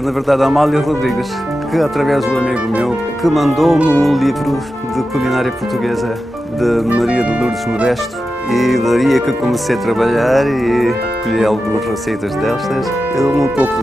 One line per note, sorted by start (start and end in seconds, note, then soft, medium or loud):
0.40 0.73 D4 medium
0.40 0.73 A4 medium
0.74 1.04 D3 medium
0.74 1.04 D4 medium
0.74 0.83 D4 medium
0.74 0.83 G4 medium
0.74 1.04 D5 medium
0.93 1.27 G4 medium
0.93 1.26 B4 medium
1.10 1.40 G3 medium
1.10 1.40 G4 medium
1.10 1.40 G5 medium
1.29 1.63 F4 medium
1.29 1.63 A4 medium
1.47 1.62 D3 medium
1.47 1.61 D4 medium
1.47 1.61 D5 medium
1.64 1.94 A3 medium
1.64 1.83 E4 medium
1.64 1.83 G4 medium
1.64 1.94 A4 medium
1.64 1.94 A5 medium
1.84 2.17 F4 medium
1.84 2.17 A4 medium
2.01 2.30 A3 medium
2.01 2.30 A4 medium
2.01 2.30 A5 medium
2.20 2.53 A4 medium
2.20 2.53 C5 loud
2.35 2.65 F4 medium
2.35 2.66 F5 medium
2.35 2.66 F6 medium
2.56 2.65 A4 medium
2.56 2.64 D5 loud
2.72 3.02 G#3 medium
2.72 3.02 G#4 medium
2.72 2.82 A4 medium
2.72 2.81 C5 loud
2.72 3.02 G#5 medium
2.91 3.25 F4 medium
2.91 3.25 A#4 loud
3.08 3.38 A#3 medium
3.08 3.38 A#4 medium
3.08 3.38 A#5 medium
3.28 3.64 F4 medium
3.28 3.63 G#4 loud
3.44 3.59 D4 medium
3.44 3.60 D5 medium
3.44 3.60 D6 medium
3.62 3.92 D3 medium
3.62 3.92 D4 medium
3.62 3.81 D4 medium
3.62 3.80 G4 loud
3.62 3.92 D5 medium
3.81 4.15 G4 medium
3.81 4.14 B4 loud
3.98 4.28 G3 medium
3.98 4.28 G4 medium
3.98 4.29 G5 medium
4.17 4.53 F4 medium
4.17 4.53 A4 loud
4.34 4.49 D3 medium
4.34 4.50 D4 medium
4.34 4.50 D5 medium
4.52 4.82 A3 medium
4.52 4.62 E4 medium
4.52 4.61 G4 medium
4.52 4.82 A4 medium
4.52 4.82 A5 medium
4.72 5.05 F4 medium
4.72 5.05 A4 medium
4.88 5.18 A3 medium
4.88 5.18 A4 medium
4.88 5.19 A5 medium
5.08 5.43 A4 medium
5.08 5.43 C5 loud
5.25 5.55 F4 medium
5.25 5.55 F5 medium
5.25 5.55 F6 medium
5.44 5.60 A4 medium
5.44 5.60 D5 medium
5.61 5.91 G#3 medium
5.61 5.91 G#4 medium
5.61 5.78 A4 medium
5.61 5.78 C5 medium
5.61 5.91 G#5 medium
5.80 6.16 F4 medium
5.80 6.16 A#4 medium
5.97 6.27 A#3 medium
5.97 6.27 A#4 medium
5.97 6.27 A#5 medium
6.33 6.48 D4 medium
6.33 6.48 D5 medium
6.33 6.48 D6 medium
6.52 6.81 D3 medium
6.52 6.81 D4 medium
6.52 6.81 D5 medium
6.87 7.17 G3 medium
6.87 7.17 G4 medium
6.87 6.96 G4 medium
6.87 6.98 D5 loud
6.87 7.17 G5 medium
7.05 7.73 D5 medium
7.05 7.75 F5 loud
7.23 7.38 D3 medium
7.23 7.38 D4 medium
7.23 7.39 D5 medium
7.41 7.71 A3 medium
7.41 7.71 A4 medium
7.41 7.71 A5 medium
7.76 8.06 A3 medium
7.76 8.07 A4 medium
7.76 7.86 C5 medium
7.76 7.87 E5 loud
7.76 8.07 A5 medium
7.97 8.04 A4 medium
7.97 8.05 D5 loud
8.12 8.42 F4 medium
8.12 8.64 A4 medium
8.12 9.01 C5 loud
8.12 8.43 F5 medium
8.12 8.43 F6 medium
8.48 8.78 G#3 medium
8.48 8.79 G#4 medium
8.48 8.79 G#5 medium
8.84 9.14 A#3 medium
8.84 9.15 A#4 medium
8.84 9.15 A#5 medium
9.04 9.38 F4 medium
9.04 9.38 A#4 loud
9.21 9.36 D4 medium
9.21 9.36 D5 medium
9.21 9.36 D6 medium
9.40 9.69 D3 medium
9.40 9.69 D4 medium
9.40 9.52 D4 medium
9.40 9.52 G4 loud
9.40 9.69 D5 medium
9.52 9.58 C5 medium
9.60 9.95 G4 medium
9.60 9.95 B4 loud
9.75 10.05 G3 medium
9.75 10.05 G4 medium
9.75 10.05 G5 medium
9.95 10.28 F4 medium
9.95 10.28 A4 medium
10.12 10.27 D3 medium
10.12 10.27 D4 medium
10.12 10.27 D5 medium
10.31 10.60 A3 medium
10.31 10.64 E4 medium
10.31 10.64 G4 medium
10.31 10.61 A4 medium
10.31 10.61 A5 medium
10.66 10.96 A3 medium
10.66 10.85 F4 medium
10.66 10.84 A4 medium
10.66 10.96 A4 medium
10.66 10.96 A5 medium
10.85 11.35 A4 medium
10.85 11.35 C5 loud
11.02 11.32 F4 medium
11.02 11.32 F5 medium
11.02 11.32 F6 medium
11.38 11.68 G#3 medium
11.38 11.68 G#4 medium
11.38 11.48 A4 medium
11.38 11.47 C5 medium
11.38 11.68 G#5 medium
11.57 12.07 A#4 medium
11.57 12.07 D5 medium
11.74 12.04 A#3 medium
11.74 12.04 A#4 medium
11.74 12.04 A#5 medium
12.09 12.25 D4 medium
12.09 12.25 D5 medium
12.09 12.25 D6 medium
12.28 12.58 D3 medium
12.28 12.58 D4 medium
12.28 12.79 D4 medium
12.28 12.80 G4 loud
12.28 12.58 D5 medium
12.63 12.79 G3 medium
12.63 12.79 G4 medium
12.63 12.79 C5 medium
12.81 13.11 F3 medium
12.81 13.12 F4 medium
12.81 13.51 F4 medium
12.81 13.12 A4 medium
12.81 13.52 B4 loud
13.19 13.48 F3 medium
13.19 13.49 F4 medium
13.19 13.49 A4 medium
13.55 13.81 A3 medium
13.55 13.81 F4 medium
13.55 13.81 A4 medium
13.55 13.81 A4 loud
13.55 13.81 C5 medium